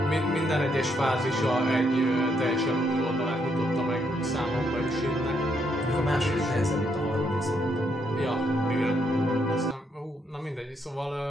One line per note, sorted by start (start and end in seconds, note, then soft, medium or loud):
0.00 3.51 B4 medium
0.10 3.51 A2 medium
0.10 3.51 E3 medium
0.10 3.51 C4 medium
0.10 3.51 G4 medium
3.55 5.26 D2 medium
3.55 6.97 D3 medium
3.55 5.26 E4 medium
3.55 6.97 F4 medium
3.55 5.26 C5 medium
5.28 6.99 G2 medium
5.28 6.98 A4 medium
5.28 6.99 B4 medium
7.00 9.71 A2 medium
7.00 9.71 E3 medium
7.00 9.71 C4 medium
7.00 9.71 G4 medium
7.00 9.71 B4 medium